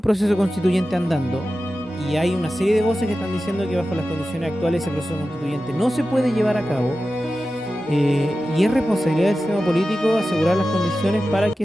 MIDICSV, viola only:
0, 0, Header, 1, 2, 480
1, 0, Start_track
1, 0, Key_signature, 5, "major"
1, 0, Tempo, 826446
1, 119, Time_signature, 3, 2, 24, 8
1, 2036, Tempo, 882353
1, 3476, Tempo, 857143
1, 5396, Tempo, 834492
1, 6518, End_track
2, 0, Start_track
2, 0, Title_t, "Viola"
2, 0, Program_c, 0, 41
2, 120, Note_on_c, 0, 63, 28
2, 366, Note_on_c, 0, 59, 26
2, 374, Note_off_c, 0, 63, 0
2, 615, Note_on_c, 0, 63, 28
2, 624, Note_off_c, 0, 59, 0
2, 841, Note_on_c, 0, 59, 33
2, 850, Note_off_c, 0, 63, 0
2, 1081, Note_off_c, 0, 59, 0
2, 1084, Note_on_c, 0, 63, 37
2, 1317, Note_on_c, 0, 59, 40
2, 1326, Note_off_c, 0, 63, 0
2, 1553, Note_off_c, 0, 59, 0
2, 1557, Note_on_c, 0, 58, 38
2, 1798, Note_on_c, 0, 61, 37
2, 1807, Note_off_c, 0, 58, 0
2, 2040, Note_on_c, 0, 58, 33
2, 2048, Note_off_c, 0, 61, 0
2, 2273, Note_on_c, 0, 61, 36
2, 2281, Note_off_c, 0, 58, 0
2, 2508, Note_off_c, 0, 61, 0
2, 2511, Note_on_c, 0, 58, 35
2, 2759, Note_on_c, 0, 61, 32
2, 2767, Note_off_c, 0, 58, 0
2, 3004, Note_off_c, 0, 61, 0
2, 3007, Note_on_c, 0, 51, 35
2, 3128, Note_on_c, 0, 54, 30
2, 3136, Note_off_c, 0, 51, 0
2, 3250, Note_on_c, 0, 59, 32
2, 3258, Note_off_c, 0, 54, 0
2, 3361, Note_on_c, 0, 63, 32
2, 3369, Note_off_c, 0, 59, 0
2, 3478, Note_on_c, 0, 59, 31
2, 3487, Note_off_c, 0, 63, 0
2, 3599, Note_on_c, 0, 54, 32
2, 3608, Note_off_c, 0, 59, 0
2, 3719, Note_on_c, 0, 51, 33
2, 3727, Note_off_c, 0, 54, 0
2, 3841, Note_on_c, 0, 54, 31
2, 3849, Note_off_c, 0, 51, 0
2, 3956, Note_on_c, 0, 59, 36
2, 3965, Note_off_c, 0, 54, 0
2, 4081, Note_on_c, 0, 63, 38
2, 4090, Note_off_c, 0, 59, 0
2, 4199, Note_on_c, 0, 59, 37
2, 4208, Note_off_c, 0, 63, 0
2, 4324, Note_on_c, 0, 54, 33
2, 4332, Note_off_c, 0, 59, 0
2, 4438, Note_off_c, 0, 54, 0
2, 4443, Note_on_c, 0, 51, 40
2, 4562, Note_on_c, 0, 54, 39
2, 4571, Note_off_c, 0, 51, 0
2, 4688, Note_on_c, 0, 58, 43
2, 4697, Note_off_c, 0, 54, 0
2, 4803, Note_on_c, 0, 63, 38
2, 4811, Note_off_c, 0, 58, 0
2, 4915, Note_on_c, 0, 58, 43
2, 4923, Note_off_c, 0, 63, 0
2, 5033, Note_on_c, 0, 54, 42
2, 5042, Note_off_c, 0, 58, 0
2, 5157, Note_on_c, 0, 51, 45
2, 5165, Note_off_c, 0, 54, 0
2, 5283, Note_on_c, 0, 54, 41
2, 5292, Note_off_c, 0, 51, 0
2, 5405, Note_on_c, 0, 58, 47
2, 5413, Note_off_c, 0, 54, 0
2, 5523, Note_on_c, 0, 63, 44
2, 5531, Note_off_c, 0, 58, 0
2, 5644, Note_on_c, 0, 58, 45
2, 5653, Note_off_c, 0, 63, 0
2, 5758, Note_on_c, 0, 54, 46
2, 5767, Note_off_c, 0, 58, 0
2, 5877, Note_off_c, 0, 54, 0
2, 5882, Note_on_c, 0, 51, 45
2, 6005, Note_on_c, 0, 56, 41
2, 6014, Note_off_c, 0, 51, 0
2, 6118, Note_on_c, 0, 59, 44
2, 6126, Note_off_c, 0, 56, 0
2, 6246, Note_on_c, 0, 56, 40
2, 6255, Note_off_c, 0, 59, 0
2, 6364, Note_on_c, 0, 51, 37
2, 6372, Note_off_c, 0, 56, 0
2, 6477, Note_on_c, 0, 56, 41
2, 6486, Note_off_c, 0, 51, 0
2, 6518, Note_off_c, 0, 56, 0
2, 6518, End_track
0, 0, End_of_file